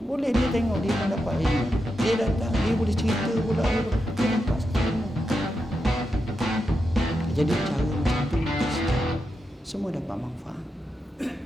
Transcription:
0.34 E1 E2 E3, kick, snare, open hi-hat
0.48 E1 E2
0.75 E1 E2
0.89 G1 G2 G3, snare, clap, open hi-hat
1.04 muted distorted electric guitar stroke, muted picked electric bass stroke
1.18 E1 E2
1.32 E1 E2
1.45 B1 B2 B3, kick, snare, open hi-hat
1.58 muted picked electric bass stroke, muted distorted electric guitar stroke
1.72 muted picked electric bass stroke, muted distorted electric guitar stroke, kick
1.87 muted distorted electric guitar stroke, muted picked electric bass stroke
1.99 A1 A2 A3, snare, clap, open hi-hat
2.13 muted distorted electric guitar stroke, muted picked electric bass stroke
2.27 E1 E2, kick
2.54 E1 E2 E3, kick, snare, open hi-hat
2.69 E1 E2
2.97 E1 E2
3.09 G1 G2 G3, snare, clap, open hi-hat
3.23 muted picked electric bass stroke, muted distorted electric guitar stroke
3.37 E1 E2
3.50 E1 E2
3.64 B1 B2 B3, kick, snare, open hi-hat
3.79 muted picked electric bass stroke, muted distorted electric guitar stroke
3.92 muted picked electric bass stroke, muted distorted electric guitar stroke, kick
4.07 muted picked electric bass stroke, muted distorted electric guitar stroke
4.18 A1 A2 A3, snare, clap, open hi-hat
4.34 muted distorted electric guitar stroke, muted picked electric bass stroke
4.47 E1 E2, kick
4.75 E1 E2 E3, kick, snare, open hi-hat
4.87 E1 E2
5.16 E1 E2
5.29 G1 G2 G3, snare, clap, open hi-hat
5.45 muted picked electric bass stroke, muted distorted electric guitar stroke
5.57 E1 E2
5.72 E1 E2
5.85 B1 B2 B3, kick, snare, open hi-hat
5.99 muted picked electric bass stroke, muted distorted electric guitar stroke
6.13 muted picked electric bass stroke, muted distorted electric guitar stroke, kick
6.27 muted picked electric bass stroke, muted distorted electric guitar stroke
6.40 A1 A2 A3, snare, clap, open hi-hat
6.55 muted picked electric bass stroke, muted distorted electric guitar stroke
6.68 E1 E2, kick
6.96 E1 E2 E3, kick, snare, open hi-hat
7.10 E1 E2
7.37 E1 E2
7.50 G1 G2 G3, snare, clap, open hi-hat
7.66 muted picked electric bass stroke, muted distorted electric guitar stroke
7.78 E1 E2, kick
7.92 E1 E2
8.05 B1 B2 B3, kick, snare, open hi-hat
8.19 muted distorted electric guitar stroke, muted picked electric bass stroke
8.33 muted picked electric bass stroke, muted distorted electric guitar stroke, kick
8.46 D2 D3 D4
8.60 snare, clap, open hi-hat
8.73 E1 E2 E3
8.88 E1 E2 B2 E3, kick, clap, crash

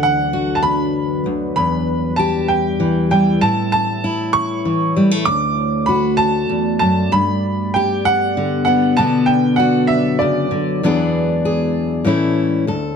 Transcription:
Already playing: D2 D3 F#3 D4 B4
0.03 F#5
0.33 F#4
0.55 A5
0.63 B5
1.26 D2
1.56 E2 G3 E4 B5
2.16 G4 A5
2.48 G5
2.80 E3
3.11 G3 G5
3.41 A2 A3 C#5 A5
3.72 A5
4.04 E4
4.33 C#6
4.65 E3
4.97 G3
5.11 A3
5.25 D2 F#4 D5 D6
5.86 F#4 B5
6.17 A5
6.49 E2
6.79 F#2 A5
7.11 G2 B3 G4 B5
7.74 G4 G5
8.05 F#5
8.37 D3
8.65 B3 F#5
8.97 B2 D3 F#3 B3 A5
9.26 G5
9.56 F#4 F#5
9.87 E5
10.19 C#3 D5
10.51 D3
10.82 E2 E3 B3 D4 E4 G#4
11.45 G#4
12.04 A2 E3 A3 C#4 E4
12.67 D2 A4

